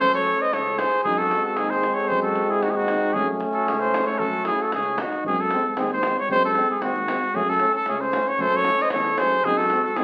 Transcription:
Already playing: euphonium A3, trombone C#4
0.00 tuba F#2, trumpet A4 C5, davul low
0.13 trumpet A4 C#5, davul high
0.27 davul high
0.40 trumpet C5 D#5
0.53 tuba C#2, trumpet A4 C#5, davul high
0.66 davul high
0.78 trumpet G#4 C5, davul high
1.04 tuba F#2, euphonium G#3, trombone C4, trumpet D#4 G#4, davul low
1.18 trumpet F#4 A4
1.31 davul high
1.45 trumpet F#4 A4
1.56 tuba D#2, trumpet D#4 G#4, davul high
1.70 trumpet G#4 C5
1.83 davul high
1.94 trumpet A4 C#5
2.08 tuba F#2, trumpet G#4 C5, davul low
2.22 trumpet F#4 A4
2.36 davul high
2.50 trumpet E4 G#4
2.62 tuba D#2, trumpet D#4 F#4, davul high
2.69 trumpet E4 G#4
2.76 trumpet D#4 F#4
2.88 davul high
3.13 tuba F#2, euphonium A3, trumpet C#4 G#4, trombone C#4, davul low
3.41 davul high
3.54 trumpet F#4 A4
3.67 tuba C#2, trumpet C#4 G#4, davul high
3.79 trumpet G#4 C5
3.94 davul high
4.07 trumpet A4 C#5
4.18 tuba F#2, trumpet F#4 A4, davul low
4.33 davul high
4.45 trumpet E4 G#4, davul high
4.60 trumpet F#4 A4, davul high
4.72 tuba C#2, trumpet C#4 G#4, davul high
4.98 trumpet D#4 F#4, davul high
5.13 davul high
5.24 tuba F#2, euphonium G#3, trombone C4, trumpet G#4, davul low
5.41 trumpet A4
5.50 euphonium G#3, trombone C4, davul high
5.68 trumpet A4
5.77 tuba D#2, euphonium G#3, trombone C4, trumpet G#4, davul high
5.93 trumpet C5
6.03 euphonium G#3, trombone C4, davul high
6.19 trumpet C#5
6.29 tuba F#2, euphonium G#3, trombone C4, trumpet C5, davul low
6.45 trumpet A4
6.55 euphonium G#3, trombone C4, davul high
6.71 trumpet G#4
6.81 tuba D#2, euphonium G#3, trombone C4, trumpet F#4, davul high
7.07 euphonium G#3, trombone C4, davul high
7.34 tuba F#2, euphonium A3, trombone C#4, trumpet G#4, davul low
7.49 trumpet A4
7.60 euphonium A3, trombone C#4, davul high
7.75 trumpet A4
7.86 tuba C#2, euphonium A3, trombone C#4, trumpet G#4, davul high
8.01 trumpet C5
8.13 euphonium A3, trombone C#4, davul high
8.28 trumpet C#5
8.38 tuba F#2, euphonium A3, trombone C#4, trumpet A4 C5, davul low
8.52 trumpet A4, davul high
8.56 trumpet C#5
8.64 euphonium A3, trombone C#4, davul high
8.78 trumpet C5 D#5, davul high
8.90 tuba E2, euphonium A3, trombone C#4, trumpet A4 C#5, davul high
9.06 davul high
9.17 tuba F#2, euphonium A3, trombone C#4, trumpet G#4 C5, davul high
9.31 davul high
9.43 tuba F#2, euphonium G#3, trombone C4, trumpet D#4 G#4, davul low
9.57 trumpet F#4 A4
9.70 euphonium G#3, trombone C4, davul high
9.84 trumpet F#4 A4
9.96 tuba D#2, euphonium G#3, trombone C4, trumpet D#4 G#4, davul high

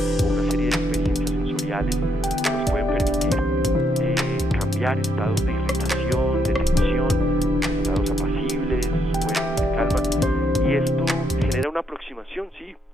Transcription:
Already playing: 808-style bass E1, ambient pad D3 B3 E4 G4, tine electric piano E3 D4 G4 B4, harp C4 E4 G4 C5
0.19 808-style bass E2, kick, closed hi-hat
0.29 808-style bass E1, harp D4
0.51 closed hi-hat
0.73 harp E3, clap
0.94 808-style bass E1, closed hi-hat
1.06 808-style bass E1, kick
1.16 closed hi-hat
1.27 closed hi-hat
1.59 closed hi-hat
1.81 808-style bass E1
1.92 closed hi-hat
2.02 harp E3
2.24 tine electric piano G5, closed hi-hat
2.31 closed hi-hat
2.38 closed hi-hat
2.45 harp G4, tine electric piano E5, clap, closed hi-hat
2.67 808-style bass E1, tine electric piano D5, kick, closed hi-hat
2.88 harp D4, tine electric piano D5
3.00 808-style bass E1, kick, closed hi-hat
3.07 closed hi-hat
3.14 closed hi-hat
3.21 808-style bass B1, closed hi-hat
3.27 tine electric piano E3 C4
3.32 808-style bass C2, ambient pad C3 G3, tine electric piano G4, harp C5, kick, closed hi-hat
3.37 tine electric piano C5
3.65 808-style bass C2, kick, closed hi-hat
3.75 808-style bass C3, harp E4
3.96 closed hi-hat
4.18 harp C4, clap
4.40 808-style bass C2, closed hi-hat
4.51 808-style bass G2, kick
4.61 closed hi-hat
4.73 closed hi-hat
5.04 closed hi-hat
5.26 808-style bass G2
5.37 808-style bass C2, kick, closed hi-hat
5.48 harp C4
5.69 cross-stick, closed hi-hat
5.75 closed hi-hat
5.80 closed hi-hat
5.86 closed hi-hat
5.90 harp C5, clap, closed hi-hat
6.12 808-style bass C2, kick, closed hi-hat
6.34 harp E4
6.45 808-style bass C2, kick, closed hi-hat
6.55 cross-stick
6.67 808-style bass B1, closed hi-hat
6.72 tine electric piano E3 D4
6.77 808-style bass E1, ambient pad D3 B3, harp G4, tine electric piano G4, kick, closed hi-hat
6.82 tine electric piano B4
7.10 808-style bass E2, kick, closed hi-hat
7.20 808-style bass E1, harp D4
7.42 closed hi-hat
7.63 harp E3, clap
7.85 808-style bass E1, closed hi-hat
7.96 808-style bass E1, kick
8.06 closed hi-hat
8.18 closed hi-hat
8.50 closed hi-hat
8.71 808-style bass E1
8.83 closed hi-hat
8.93 harp E3
9.14 tine electric piano G5, closed hi-hat
9.22 closed hi-hat
9.29 closed hi-hat
9.36 harp G4, tine electric piano E5, clap, closed hi-hat
9.57 808-style bass E1, tine electric piano D5, kick, closed hi-hat
9.79 harp D4, tine electric piano D5
9.90 808-style bass E1, kick, closed hi-hat
9.97 closed hi-hat
10.04 closed hi-hat
10.12 808-style bass B1, closed hi-hat
10.17 tine electric piano E3 C4
10.22 808-style bass C2, ambient pad C3 G3 E4 G4, tine electric piano G4, harp C5, kick, closed hi-hat
10.27 tine electric piano C5
10.55 808-style bass C2, kick, closed hi-hat
10.65 808-style bass C3, harp E4
10.87 closed hi-hat
11.09 harp C4, clap
11.30 808-style bass C2, closed hi-hat
11.42 808-style bass G2, kick
11.52 closed hi-hat

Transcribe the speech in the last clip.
o una serie de experiencias sensoriales nos pueden permitir eh, cambiar estados de irritación, de tensión, en estados apacibles, bueno, de calma, y esto genera una aproximación, sí,